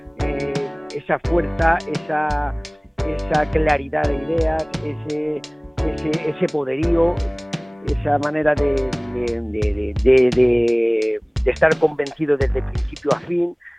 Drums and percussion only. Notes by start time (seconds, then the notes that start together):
0.20 kick, closed hi-hat
0.40 closed hi-hat
0.55 snare, closed hi-hat
0.90 closed hi-hat
1.25 kick, closed hi-hat
1.59 kick, snare, closed hi-hat
1.80 closed hi-hat
1.95 snare, closed hi-hat
2.31 closed hi-hat
2.65 closed hi-hat
2.99 kick, closed hi-hat
3.19 closed hi-hat
3.34 snare, closed hi-hat
3.53 kick
3.69 closed hi-hat
4.04 kick, closed hi-hat
4.38 kick, closed hi-hat
4.59 closed hi-hat
4.74 snare, closed hi-hat
5.10 closed hi-hat
5.44 closed hi-hat
5.78 kick, closed hi-hat
5.98 closed hi-hat
6.13 snare, closed hi-hat
6.48 closed hi-hat
6.83 kick, closed hi-hat
7.17 kick, snare, closed hi-hat
7.38 closed hi-hat
7.53 snare, closed hi-hat
7.88 kick, closed hi-hat
8.23 closed hi-hat
8.57 kick, closed hi-hat
8.77 closed hi-hat
8.93 snare, closed hi-hat
9.28 closed hi-hat
9.62 kick, closed hi-hat
9.96 kick, closed hi-hat
10.18 closed hi-hat
10.32 snare, closed hi-hat
10.68 closed hi-hat
11.02 closed hi-hat
11.36 kick, closed hi-hat
11.56 closed hi-hat
11.72 snare, closed hi-hat
12.06 closed hi-hat
12.41 kick, closed hi-hat
12.75 kick, snare, closed hi-hat
12.96 closed hi-hat
13.11 snare, closed hi-hat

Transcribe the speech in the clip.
esa fuerza esa esa claridad de ideas, ese, ese, ese poderío, esa manera de, de, de, estar convencido desde principio a fin.